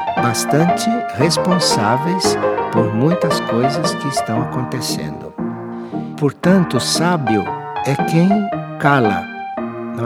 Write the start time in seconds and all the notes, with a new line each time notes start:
0.07 F5 A5
0.16 A#1 A#2 D5 G5
0.49 D5 F5
0.60 D#5 G5
0.68 G#3 A#3 D4 D5 F5
1.20 D#2 D#3 A#4 D#5
1.37 A4 C5
1.51 A#4 D5
1.61 A4 C5
1.70 G3 A#3 D#4 G4 A#4
2.24 G#1 G#2 F4 G#4
2.43 G#4 C5
2.57 G4 A#4
2.76 F3 G#3 D#4 G#4 C5
3.11 C5 D#5
3.21 G#4 C5
3.30 A#1 A#2 A#4 D5
3.49 C5 D#5
3.63 D5 F5
3.74 C5 D#5
3.83 F3 G#3 A#3 A#4 D5
4.17 D5 F5
4.35 D#2 D#3 A#4 D#5
4.88 D#3 G3 A#3
5.38 A#1 A#2
5.92 D#3 G3 A#3
6.43 D#2
6.76 D5
6.95 D#3 G3 A#3 D#5
7.27 G5
7.46 D3 A#5
7.76 G#5
7.99 F3 G#3 A#3 G5
8.30 F5
8.52 D#3 D#5
8.85 F5
9.04 G3 A#3 G5
9.57 A#2 D#5